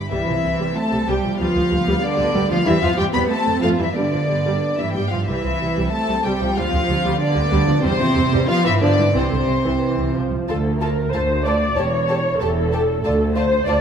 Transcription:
Already playing: G2 B5
0.11 C2 E3 G3 C4 E4 E5
0.27 C2 F3
0.44 C2 G3
0.60 C2 G3
0.75 A3 A4 A5
0.92 C2 G3
1.08 C2 G3 G4 G5
1.24 C2 F3
1.39 D2 F3 G3 B3 F4 F5
1.55 D2 F3
1.71 D2 G3
1.87 D2 G3
2.02 D3 D4 D5
2.18 D2 G3
2.34 D2 G3
2.50 D2 F3 F4 F5
2.66 E2 E3 G3 C4 E4 E5
2.82 E2 F3 F4 F5
2.97 E2 G3 G4 G5
3.13 E2 G3 B3 B4 B5
3.30 A3 A4 A5
3.46 F2 A3
3.62 F2 F3 A3 F4 F5
3.79 F2 E3 G3 E4 E5
3.94 G2 D3 G3 B3 D4 D5
4.12 G2 F3
4.29 G2 G3
4.45 G2 G3
4.78 G2 E3 G3 E4 E5
4.93 G2 G3 G4 G5
5.10 G2 F3 F4 F5
5.26 C2 E3 G3 C4 E4 E5
5.44 C2 F3
5.61 C2 G3
5.77 C2 G3
5.91 A3 A4 A5
6.09 C2 G3
6.24 C2 G3 G4 G5
6.41 C2 F3
6.56 D2 F3 G3 F4 F5
6.73 D2 F3
6.89 D2 G3
7.04 D2 G3
7.20 D3 B3 D4 D5
7.36 D2 G3
7.51 D2 G3
7.68 D2 F3
7.83 E2 C3 G3 C4 C5
8.00 E2 F3
8.16 E2 G3
8.32 E2 G3
8.48 F3 B3 F4 F5
8.64 G2 E3 F3 E4 E5
8.81 G2 D3 F3 D4 D5
8.97 G2 E3
9.14 C2 C3 E3 C4 C5
9.31 C2 D3
9.47 C2 E3
9.64 C2 E3
9.81 E3
9.98 C2
10.14 C2 F3
10.31 C2
10.47 D2 F4 A4 A5
10.79 F4 A4 A#4 A5
11.12 D2 F4 A4 C5 A5
11.45 F4 A4 D5 A5
11.76 E1 E2 G4 A4 C#5 A5
12.07 G4 A4 A5
12.39 E1 E2 G4 A4 A5
12.72 G4 A4 A5
13.03 D2 F4 A4 D5 A5
13.35 F4 C5 D5 A5
13.67 D2 F4 D5 A5

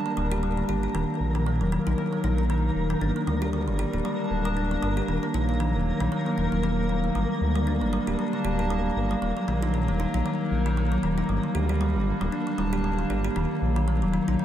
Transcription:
Already playing: G3 A#3 D4 A#4 A5
0.06 A#3
0.17 D1 G3
0.32 G4
0.43 G3
0.57 D3
0.69 G1 G4
0.83 G4
0.95 D#1 D#3 F#3
1.20 A#1
1.35 D#3
1.46 A#3 A#4
1.61 D#1 F#3
1.72 D#3
1.86 A#1 D#4
1.98 D#3
2.13 A#3
2.24 A#1 D#4
2.38 D#4
2.50 D#3
2.76 D#1
2.90 D#3
3.01 G1 G3 D4
3.16 A#3
3.27 D2 G3
3.42 G4
3.53 G3
3.68 G1 D3
3.79 D4 G4
3.93 D1 G4 A5
4.05 G3
4.31 D1
4.45 G3
4.57 D4
4.71 A#3
4.83 G1 G3
4.97 G4
5.08 D#1 D#3 F#3
5.23 A#3
5.28 D#4
5.34 A#1 D#4
5.49 D#4
5.60 D#3
5.75 D#1
6.00 A#1 D#3 A#4
6.12 A#3
6.26 F#3
6.38 D#1 D#4
6.52 D#1 F#3
6.63 D#3
6.89 D#3
7.04 A3
7.15 G1 G3
7.41 D2
7.56 G3
7.67 D4
7.74 D4
7.81 G1 A#3
7.93 G3
8.07 D1 G4 A5
8.19 G3
8.33 D3
8.45 D1 G4
8.59 G4
8.70 G3
8.96 G1
9.11 G3
9.22 D#1 F#3 A#3
9.37 F#3
9.48 A#1 D#3
9.62 D#4
9.74 D#3
9.88 D#1 A#3
10.00 D#4
10.14 A#1 D#4 A#4
10.26 D#3
10.51 A#1
10.66 D#3
10.77 A#3
10.92 F#3
11.03 D#1 D#3
11.18 D#4
11.29 G1 G3
11.43 D3
11.55 D2 G4
11.65 D4 G4
11.81 G3
11.95 G1
12.21 D1 G3 A5
12.32 D4
12.47 A#3
12.58 D1 G3
12.73 G4
12.84 G3
12.99 D3
13.10 G1 G4
13.24 G4
13.36 D#1 D#3 F#3
13.62 A#1
13.76 D#3 D#4
13.88 A#3
14.02 D#1 F#3
14.14 D#3
14.28 A#1 D#4 A#4
14.39 D#3

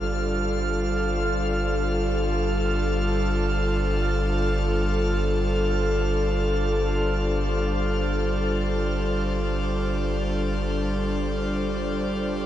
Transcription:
Already playing: G1 G3 D4 F4 A4 C5 D5 F6
12.19 G4

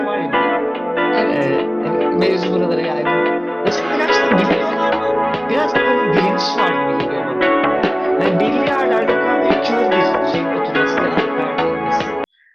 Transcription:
Already playing: E3 A3 B3 C#4 B4 G#5
0.33 F3 A3 B3 D4 F4 A4 B4, closed hi-hat
0.75 muted clean electric guitar stroke, closed hi-hat
0.97 F3 A3 B3 D4 F4 A4 B4
1.17 closed hi-hat
1.58 muted clean electric guitar stroke, closed hi-hat
1.79 F3 A3 B3 D4 A4, muted clean electric guitar stroke
2.01 closed hi-hat
2.22 muted clean electric guitar stroke
2.42 muted clean electric guitar stroke, closed hi-hat
2.84 closed hi-hat
3.05 D4 F4 B4
3.26 closed hi-hat
3.67 E3 A3 B3 C#4 G#4 C#5 G#5 B5, kick, closed hi-hat, crash
4.08 C#4 G#4 B4, closed hi-hat
4.30 A1 E3 A3 B3 C#4 G#4
4.50 snare, closed hi-hat
4.72 muted clean electric guitar stroke
4.92 E2, muted clean electric guitar stroke, closed hi-hat
5.13 E3 A3 B3 C#4 G#4
5.33 muted clean electric guitar stroke, kick, closed hi-hat
5.75 E1 C#4 G#4 B4, kick, closed hi-hat
6.16 E3 A3 B3 C#4 G#4, snare, closed hi-hat
6.58 C#4 G#4 B4, closed hi-hat
6.81 D2
6.99 E3 A3 C#4 D4 F#4 E5 F#5, kick, closed hi-hat
7.41 E4 F#4 C#5, closed hi-hat
7.63 D2 E3 A3 C#4 D4 F#4
7.83 snare, closed hi-hat
8.05 muted clean electric guitar stroke
8.25 A1, muted clean electric guitar stroke, snare, closed hi-hat
8.46 E3 A3 C#4 D4 F#4, kick
8.66 muted clean electric guitar stroke, kick, closed hi-hat
9.08 A1 E4 F#4 B4, closed hi-hat
9.49 E3 A3 D4 F#4 D5, snare, closed hi-hat
9.72 F#5
9.91 E4 F#4 C#5 A5, closed hi-hat
10.14 A1
10.33 E3 A3 B3 C#4 G#4 B4 G#5 C#6, kick, closed hi-hat
10.75 C#4 G#4 B4, closed hi-hat
10.97 A1 E3 A3 B3 C#4 G#4
11.17 snare, closed hi-hat
11.38 muted clean electric guitar stroke
11.58 E2, muted clean electric guitar stroke, closed hi-hat
11.79 E3 A3 B3 C#4 G#4
12.00 muted clean electric guitar stroke, kick, closed hi-hat

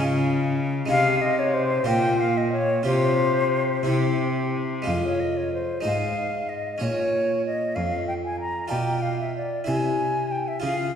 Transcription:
Already playing: C#3 G#3 C#4 F4
0.86 G#3 D#4 G#4 F5
0.90 C3
1.22 D#5
1.39 C#5
1.54 C5
1.84 A#2 F4 A#4 G5
2.20 F5
2.37 D#5
2.52 C#5
2.83 C3 F4 G4 C5
3.83 C3 E4 G4
4.82 G#3 F4
4.87 F2 F5
5.04 C#5
5.20 D#5
5.37 C#5
5.53 C5
5.81 G#3 D#4 C5
5.85 G#2 F5
6.49 D#5
6.78 A#2 C#4 C#5
6.82 C#5
7.46 D#5
7.75 F2 F5
8.08 G5
8.25 G#5
8.40 A#5
8.68 B2 F4 D5 G5
9.02 F5
9.20 E5
9.36 D5
9.64 C3 E4 C5 G#5
10.31 G5
10.48 E5
10.60 C#3 F4 G#4 F5

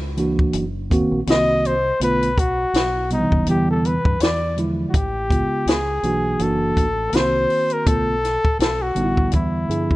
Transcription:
Already playing: C#2
0.17 E3 A#3 D4 F#4, closed hi-hat
0.39 kick
0.53 F#1, closed hi-hat
0.90 D#3 A#3 C4 F#4, kick, closed hi-hat
1.12 A#1
1.27 C2 D#3 A#3 C4 F#4 D#5, snare, closed hi-hat
1.65 C5, closed hi-hat
2.00 B1 D3 A3 B3 F4 B4, closed hi-hat
2.22 closed hi-hat
2.38 F#4, kick, closed hi-hat
2.74 B1, snare, closed hi-hat
3.10 C3 G3 B3 D#4, closed hi-hat
3.19 E3
3.32 F#1, kick
3.46 E2 D3 G3 B3 E4 G4, closed hi-hat
3.70 A4
3.85 B4, closed hi-hat
4.05 G2, kick
4.20 E2 D5, snare, closed hi-hat
4.56 D3 F3 G#3 E4, closed hi-hat
4.89 F#4
4.94 A1 G4, kick, closed hi-hat
5.29 C#3 G#3 B3 F4, kick, closed hi-hat
5.66 C#2 G#4, snare, closed hi-hat
6.03 B1 E3 A#3 D4 F#4, closed hi-hat
6.39 F#1 E3 A#3 D4 F#4 A4, closed hi-hat
6.77 A1, kick, closed hi-hat
7.12 C2 D#3 A#3 C4 F#4 C5, snare, closed hi-hat
7.50 open hi-hat
7.70 A#4, closed hi-hat
7.85 B1 D3 A3 B3 F4 A4, kick, closed hi-hat
8.24 snare, closed hi-hat
8.45 kick
8.59 B1 A4, snare, closed hi-hat
8.82 F#4
8.95 A1 D3 G3 B3 D#4, closed hi-hat
9.04 E4
9.17 kick
9.31 E2 E4, kick, closed hi-hat
9.68 G2 D3 F3 E4 G#4, closed hi-hat
9.91 kick

